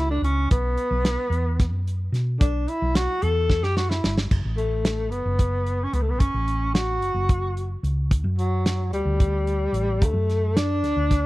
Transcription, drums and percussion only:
0.24 closed hi-hat medium
0.51 kick loud
0.51 closed hi-hat medium
0.78 closed hi-hat medium
1.05 snare loud
1.05 closed hi-hat medium
1.32 closed hi-hat medium
1.60 kick loud
1.60 snare soft
1.60 closed hi-hat medium
1.87 closed hi-hat medium
2.14 snare soft
2.14 closed hi-hat medium
2.41 kick loud
2.41 closed hi-hat medium
2.68 closed hi-hat medium
2.95 snare loud
2.95 closed hi-hat medium
3.22 closed hi-hat medium
3.50 kick medium
3.50 snare medium
3.63 snare medium
3.77 snare medium
3.91 snare medium
4.04 snare medium
4.18 snare medium
4.31 kick loud
4.31 crash medium
4.58 closed hi-hat medium
4.85 snare loud
4.85 closed hi-hat medium
5.12 closed hi-hat medium
5.39 kick medium
5.39 closed hi-hat medium
5.66 closed hi-hat medium
5.94 closed hi-hat medium
6.20 kick loud
6.20 closed hi-hat medium
6.48 closed hi-hat medium
6.75 snare loud
6.75 closed hi-hat medium
7.02 closed hi-hat medium
7.29 kick loud
7.29 closed hi-hat medium
7.57 closed hi-hat medium
7.84 closed hi-hat medium
8.11 kick loud
8.11 closed hi-hat medium
8.39 closed hi-hat medium
8.66 snare loud
8.66 closed hi-hat medium
8.93 closed hi-hat medium
9.20 kick loud
9.20 closed hi-hat medium
9.47 closed hi-hat medium
9.74 closed hi-hat medium
10.02 kick loud
10.02 closed hi-hat medium
10.30 snare soft
10.30 closed hi-hat soft
10.57 snare loud
10.57 closed hi-hat medium
10.84 snare soft
10.84 closed hi-hat medium
11.11 kick medium
11.11 snare soft
11.11 closed hi-hat medium

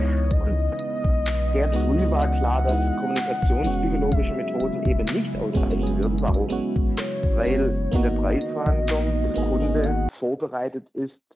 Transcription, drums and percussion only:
0.31 kick loud
0.31 closed hi-hat medium
0.79 closed hi-hat medium
1.04 kick loud
1.26 clap loud
1.26 closed hi-hat medium
1.73 closed hi-hat medium
2.22 closed hi-hat medium
2.69 closed hi-hat medium
3.16 clap loud
3.16 closed hi-hat medium
3.42 kick medium
3.64 closed hi-hat medium
4.12 kick loud
4.12 closed hi-hat medium
4.60 closed hi-hat medium
4.85 kick medium
5.07 clap loud
5.07 closed hi-hat medium
5.55 kick medium
5.55 closed hi-hat soft
5.71 closed hi-hat soft
5.87 closed hi-hat soft
6.03 closed hi-hat medium
6.18 closed hi-hat medium
6.28 kick medium
6.34 closed hi-hat medium
6.50 closed hi-hat medium
6.76 kick loud
6.97 cross-stick loud
6.97 clap loud
6.97 closed hi-hat medium
7.23 kick medium
7.45 open hi-hat medium
7.93 kick loud
7.93 closed hi-hat medium
8.41 closed hi-hat medium
8.66 kick loud
8.88 clap loud
8.88 closed hi-hat medium
9.36 closed hi-hat medium
9.84 closed hi-hat medium

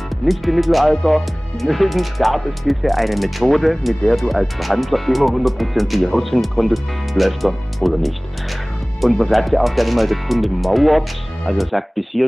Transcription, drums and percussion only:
0.12 kick loud
0.31 closed hi-hat medium
0.44 kick loud
0.63 closed hi-hat medium
0.76 clap loud
1.28 kick loud
1.28 closed hi-hat medium
1.60 closed hi-hat soft
1.92 closed hi-hat medium
1.99 closed hi-hat medium
2.05 clap loud
2.05 closed hi-hat soft
2.15 closed hi-hat soft
2.25 closed hi-hat medium
2.57 closed hi-hat medium
2.70 kick loud
2.89 closed hi-hat soft
2.92 closed hi-hat soft
2.95 closed hi-hat soft
2.99 closed hi-hat soft
3.02 closed hi-hat soft
3.07 closed hi-hat soft
3.12 closed hi-hat soft
3.17 closed hi-hat soft
3.22 closed hi-hat medium
3.34 clap loud
3.67 kick medium
3.86 closed hi-hat medium
4.19 closed hi-hat soft
4.31 kick loud
4.51 closed hi-hat medium
4.63 clap loud
4.83 closed hi-hat medium
5.15 closed hi-hat medium
5.28 kick loud
5.47 closed hi-hat medium
5.60 kick loud
5.80 closed hi-hat medium
5.92 clap loud
6.44 kick loud
6.44 closed hi-hat medium
6.76 closed hi-hat soft
7.08 closed hi-hat medium
7.21 clap loud
7.41 closed hi-hat soft
7.73 closed hi-hat medium
7.86 kick loud
8.05 closed hi-hat medium
8.38 closed hi-hat medium
8.50 clap loud
8.82 kick medium
9.02 closed hi-hat medium
9.34 closed hi-hat soft
9.47 kick loud
9.66 closed hi-hat medium
9.79 clap loud
9.86 clap medium
9.90 clap medium
9.99 clap medium
9.99 closed hi-hat medium
10.01 clap medium
10.08 clap soft
10.31 closed hi-hat medium
10.44 kick loud
10.64 closed hi-hat medium
10.76 kick loud
11.08 clap loud
11.60 kick loud
11.60 closed hi-hat medium

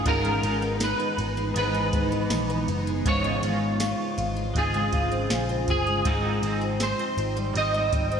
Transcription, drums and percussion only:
0.06 kick loud
0.06 ride medium
0.43 ride soft
0.80 snare loud
0.80 ride medium
0.80 tambourine medium
1.19 ride soft
1.56 ride medium
1.93 kick medium
1.93 ride soft
2.30 snare loud
2.30 ride medium
2.30 tambourine medium
2.68 ride soft
3.06 kick loud
3.06 ride soft
3.43 ride soft
3.80 snare loud
3.80 ride medium
3.80 tambourine medium
4.19 ride soft
4.55 kick medium
4.55 ride medium
4.93 kick medium
4.93 ride soft
5.30 snare loud
5.30 ride medium
5.30 tambourine medium
5.68 kick medium
5.68 ride soft
6.05 kick loud
6.05 ride soft
6.43 ride soft
6.80 snare loud
6.80 ride medium
6.80 tambourine medium
7.18 ride soft
7.55 ride medium
7.93 kick medium
7.93 ride soft

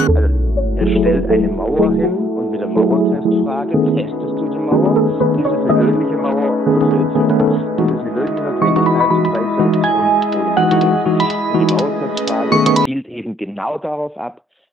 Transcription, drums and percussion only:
0.08 closed hi-hat soft
0.47 closed hi-hat medium
0.57 closed hi-hat soft
0.95 closed hi-hat medium
1.05 closed hi-hat medium
1.44 closed hi-hat medium
1.54 closed hi-hat soft
1.93 closed hi-hat medium
2.03 closed hi-hat soft
2.42 closed hi-hat medium
2.52 closed hi-hat soft
2.91 closed hi-hat medium
3.01 closed hi-hat soft
3.39 closed hi-hat medium
3.49 closed hi-hat soft
3.88 closed hi-hat medium
3.98 closed hi-hat soft
4.37 closed hi-hat medium
4.47 closed hi-hat soft
4.86 closed hi-hat medium
4.96 closed hi-hat medium
5.34 closed hi-hat medium
5.44 closed hi-hat soft
5.83 closed hi-hat medium
5.93 closed hi-hat soft
6.32 closed hi-hat medium
6.42 closed hi-hat soft
6.81 closed hi-hat medium
6.91 closed hi-hat soft
7.30 closed hi-hat medium
7.40 closed hi-hat soft
7.78 closed hi-hat medium
7.88 closed hi-hat soft
8.27 closed hi-hat medium
8.37 closed hi-hat soft
8.76 closed hi-hat medium
8.86 closed hi-hat soft
9.25 closed hi-hat medium
9.35 closed hi-hat soft
9.74 closed hi-hat medium
9.84 closed hi-hat soft
10.22 closed hi-hat medium
10.32 closed hi-hat soft
10.71 closed hi-hat medium
10.81 closed hi-hat medium
11.20 closed hi-hat medium
11.30 closed hi-hat soft
11.69 closed hi-hat medium
11.79 closed hi-hat soft
12.17 closed hi-hat medium
12.28 closed hi-hat soft
12.66 closed hi-hat medium
12.76 closed hi-hat medium

